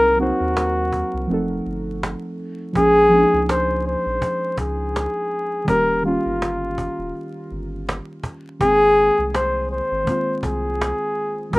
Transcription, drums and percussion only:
0.20 cajon slap
0.57 cajon slap
0.93 cajon bass
1.30 cajon slap
1.66 cajon slap
2.03 cajon slap
2.40 cajon slap
2.75 cajon bass
3.12 cajon slap
3.49 cajon slap
3.86 cajon slap
4.22 cajon bass
4.57 cajon bass
4.96 cajon slap
5.32 cajon slap
5.68 cajon bass
6.05 cajon slap
6.42 cajon slap
6.78 cajon bass
7.15 cajon slap
7.51 cajon slap
7.89 cajon slap
8.23 cajon bass
8.61 cajon bass
8.98 cajon slap
9.35 cajon slap
9.71 cajon slap
10.07 cajon bass
10.43 cajon bass
10.81 cajon slap
11.18 cajon slap
11.53 cajon bass

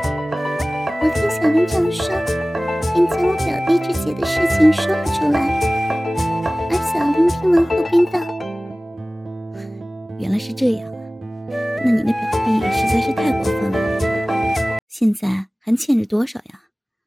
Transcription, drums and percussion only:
0.03 bombo low, shaker
0.32 bombo rim
0.60 bombo low, shaker
0.87 bombo rim
1.02 bombo low
1.15 bombo low, shaker
1.44 bombo rim
1.71 bombo low, shaker
2.00 bombo rim, bombo low
2.14 bombo low
2.27 bombo low, shaker
2.55 bombo rim
2.82 bombo low, shaker
3.12 bombo rim, bombo low
3.25 bombo low
3.39 bombo low, shaker
3.67 bombo rim
3.94 bombo low, shaker
4.23 bombo rim, bombo low
4.36 bombo low
4.50 bombo low, shaker
4.78 bombo rim
5.06 bombo low, shaker
5.35 bombo rim, bombo low
5.48 bombo low
5.61 bombo low, shaker
5.90 bombo rim
6.18 bombo low, shaker
6.46 bombo rim, bombo low
6.59 bombo low
6.73 bombo low, shaker
7.01 bombo rim
7.29 bombo low, shaker
7.57 bombo rim, bombo low
7.71 bombo low
12.33 bombo low, shaker
12.61 bombo low
12.76 bombo low
12.88 bombo low, shaker
13.18 bombo rim
13.32 bombo low
13.44 bombo low, shaker
13.73 bombo low
13.87 bombo low
14.00 bombo low, shaker
14.29 bombo rim
14.43 bombo low
14.55 bombo low, shaker

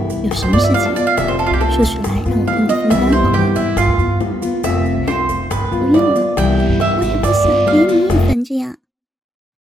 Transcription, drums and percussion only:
0.10 high bongo, maracas
0.31 high bongo, maracas
0.53 high bongo, maracas
0.74 high bongo, low bongo, maracas
0.96 high bongo, maracas
1.17 high bongo, maracas
1.39 maracas
1.61 high bongo, maracas
1.83 high bongo, maracas
2.04 high bongo, maracas
2.26 high bongo, maracas
2.47 high bongo, low bongo, maracas
2.69 high bongo, maracas
2.90 high bongo, maracas
3.13 maracas
3.34 high bongo, maracas
3.56 high bongo, maracas
3.77 high bongo, maracas
3.99 high bongo, maracas
4.21 high bongo, low bongo, maracas
4.42 high bongo, maracas
4.64 high bongo, maracas
4.86 maracas
5.07 high bongo, maracas
5.29 high bongo, maracas
5.51 high bongo, maracas
5.72 high bongo, maracas
5.94 high bongo, low bongo, maracas
6.16 high bongo, maracas
6.37 high bongo, long guiro, maracas
6.59 maracas
6.80 high bongo, short guiro, maracas
7.02 high bongo, short guiro, maracas
7.23 high bongo, long guiro, maracas
7.45 high bongo, maracas
7.66 high bongo, low bongo, short guiro, maracas
7.88 high bongo, short guiro, maracas
8.10 high bongo, long guiro, maracas

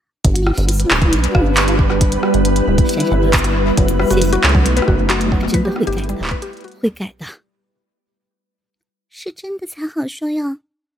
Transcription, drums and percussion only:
0.25 kick, closed hi-hat
0.36 closed hi-hat
0.47 cross-stick
0.58 closed hi-hat
0.69 closed hi-hat
0.80 closed hi-hat
0.91 clap
1.02 kick, closed hi-hat
1.13 closed hi-hat
1.24 closed hi-hat
1.35 kick, cross-stick
1.57 clap, closed hi-hat
1.68 closed hi-hat
1.79 kick
1.90 cross-stick
2.01 kick, closed hi-hat
2.12 closed hi-hat
2.23 cross-stick
2.34 closed hi-hat
2.45 closed hi-hat
2.56 closed hi-hat
2.78 kick, closed hi-hat
2.89 closed hi-hat
3.00 closed hi-hat
3.33 kick, clap, closed hi-hat
3.44 cross-stick, closed hi-hat
3.77 kick, closed hi-hat
3.88 closed hi-hat
3.99 cross-stick
4.11 closed hi-hat
4.22 closed hi-hat
4.33 closed hi-hat
4.44 clap
4.49 closed hi-hat
4.55 kick
4.66 closed hi-hat
4.77 closed hi-hat
4.82 cross-stick
4.88 kick
5.10 clap, closed hi-hat
5.21 closed hi-hat
5.32 kick
5.43 cross-stick
5.54 kick, closed hi-hat
5.76 cross-stick
5.87 closed hi-hat
5.93 closed hi-hat
5.98 closed hi-hat
6.04 closed hi-hat
6.09 closed hi-hat
6.24 clap
6.27 kick, clap, closed hi-hat
6.42 closed hi-hat
6.53 closed hi-hat
6.57 closed hi-hat
6.61 closed hi-hat
6.64 closed hi-hat
6.68 closed hi-hat
6.72 closed hi-hat
6.86 kick, clap, closed hi-hat
6.97 cross-stick
7.19 closed hi-hat

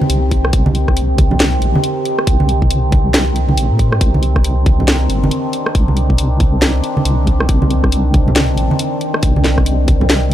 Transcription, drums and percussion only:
0.01 high conga
0.10 closed hi-hat
0.31 kick, closed hi-hat
0.45 cross-stick
0.53 kick, closed hi-hat
0.66 high conga
0.75 closed hi-hat
0.88 kick, cross-stick
0.97 closed hi-hat
1.18 kick, closed hi-hat, high conga
1.31 low conga
1.40 snare, closed hi-hat
1.62 closed hi-hat
1.75 high conga
1.84 closed hi-hat
2.05 closed hi-hat
2.19 cross-stick
2.27 kick, closed hi-hat
2.40 high conga
2.49 closed hi-hat
2.62 kick
2.71 closed hi-hat
2.92 kick, closed hi-hat, high conga
3.14 snare, closed hi-hat
3.36 closed hi-hat
3.49 high conga
3.58 closed hi-hat
3.79 kick, closed hi-hat
3.92 cross-stick
4.01 kick, closed hi-hat
4.14 high conga
4.23 closed hi-hat
4.36 kick, cross-stick
4.44 closed hi-hat
4.66 kick, closed hi-hat, high conga
4.80 low conga
4.88 snare, closed hi-hat
5.10 closed hi-hat
5.24 high conga
5.31 closed hi-hat
5.53 closed hi-hat
5.66 cross-stick
5.75 kick, closed hi-hat
5.88 high conga
5.97 closed hi-hat
6.10 kick
6.18 closed hi-hat
6.40 kick, closed hi-hat, high conga
6.62 snare, closed hi-hat
6.84 closed hi-hat
6.97 high conga
7.05 closed hi-hat
7.27 kick, closed hi-hat
7.40 cross-stick
7.49 kick, closed hi-hat
7.62 high conga
7.71 closed hi-hat
7.84 kick, cross-stick
7.92 closed hi-hat
8.14 kick, closed hi-hat, high conga
8.28 low conga
8.36 snare, closed hi-hat
8.58 closed hi-hat
8.71 high conga
8.79 closed hi-hat
9.01 closed hi-hat
9.14 cross-stick
9.23 kick, closed hi-hat
9.36 high conga
9.44 snare, closed hi-hat
9.58 kick, cross-stick
9.66 closed hi-hat
9.88 kick, closed hi-hat, high conga
10.01 low conga
10.10 snare, closed hi-hat

